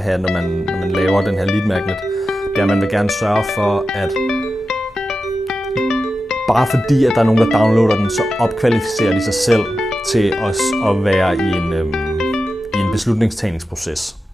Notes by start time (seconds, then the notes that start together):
0.28 E5
0.41 G4
0.68 G4
0.82 G4
0.95 D4 D5
1.08 E5
1.22 B4
1.48 D5
1.75 G4
1.89 E5
2.02 G4
2.29 G4
2.42 G4
2.55 D4 D5
2.69 E5
2.82 B4
3.09 D5
3.36 G4
3.49 D5
3.63 G4
3.89 G4
4.03 G4
4.16 C4 C5
4.29 D5
4.43 A4
4.70 C5
4.96 G4
5.10 D5
5.23 G4
5.50 G4
5.64 G4
5.77 C4 C5
5.90 D5
6.04 A4
6.31 C5
6.57 G4
6.70 E5
6.84 A4
7.10 A4
7.24 A4
7.37 D4 D5
7.51 E5
7.64 B4
7.91 D5
8.05 F#4
8.18 A4
8.31 E5
8.45 A4
8.72 A4
8.85 A4
8.99 D4 D5
9.12 E5
9.25 B4
9.52 D5
9.66 F#4
9.79 A4
9.92 D5
10.06 G4
10.32 G4
10.46 G4
10.59 C4 C5
10.73 D5
10.86 A4
11.13 C5
11.26 E4
11.39 G4
11.53 D5
11.66 G4
11.94 G4
12.07 G4
12.20 C4 C5
12.34 D5
12.47 A4
12.74 C5
12.87 E4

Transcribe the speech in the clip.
have, når man, når man laver den her lead magnet, det er, at man vil gerne sørge for, at bare fordi, at der er nogen, der downloader den, så opkvalificerer de sig selv til at, at være i en, øhm, i en beslutningstagningsproces.